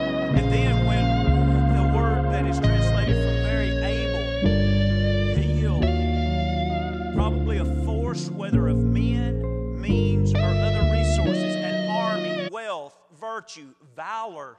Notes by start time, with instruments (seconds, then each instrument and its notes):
Already playing: fretless electric bass B1, fm electric piano C#3 C#4 E4 B4 D#5, tonewheel organ F#3 G#3 B3 C#4 E4, clean electric guitar C#4 E4 B4, lead electric guitar D#5
0.11 clean electric guitar D#5
0.30 fm electric piano C#3 A#3, tonewheel organ C#3 A#3 F4 C5, clean electric guitar A#3
0.34 fretless electric bass A#1, fm electric piano C4 G#4, lead electric guitar F5
0.39 fm electric piano C#4 C5
0.57 clean electric guitar G#4
0.79 clean electric guitar C5
1.02 clean electric guitar C#4
1.24 fretless electric bass C#2, clean electric guitar G#4
1.47 clean electric guitar C5
1.71 clean electric guitar A#3
1.93 clean electric guitar G#4
2.16 clean electric guitar C5
2.40 clean electric guitar C#4
2.61 fretless electric bass A1, clean electric guitar G#4, lead electric guitar D#5
2.84 clean electric guitar C5
3.06 fretless electric bass A#1, fm electric piano A#2 A#3 C#4 G#4, clean electric guitar A#3, lead electric guitar C#5
3.10 fm electric piano A#4
3.52 clean electric guitar C#4
3.99 clean electric guitar C5
4.42 fretless electric bass G1, fm electric piano G3 D4 F4 A4, clean electric guitar G3
4.46 fm electric piano A#4, lead electric guitar D5
4.90 clean electric guitar F4
5.36 fretless electric bass D2, clean electric guitar A#3
5.78 fretless electric bass D#2, fm electric piano D#3 A#3 F4 F#4, clean electric guitar D#3
5.82 fm electric piano C#5, lead electric guitar F5
6.26 clean electric guitar F#3
6.70 clean electric guitar D#4
6.93 clean electric guitar F4
7.14 fretless electric bass D2, fm electric piano D3 A3 E4 F4, clean electric guitar D3
7.19 fm electric piano C5
7.62 clean electric guitar C4
8.07 clean electric guitar F3
8.52 fretless electric bass A#1, fm electric piano A#2 A#3 C#4 G#4, clean electric guitar A#3
8.56 fm electric piano A#4
8.63 fm electric piano C5
8.99 clean electric guitar C#4
9.44 clean electric guitar C5
9.88 fretless electric bass G1, fm electric piano G3 D4 F4 A4, clean electric guitar G3
9.93 fm electric piano A#4
10.35 clean electric guitar F4, lead electric guitar E5
10.80 fretless electric bass D2, clean electric guitar A#3
11.23 fm electric piano D#3 D#4 F4, clean electric guitar D#3, lead electric guitar D#5
11.27 fm electric piano F#3 C#5
11.71 clean electric guitar F#3
12.15 clean electric guitar F4
12.43 lead electric guitar C#5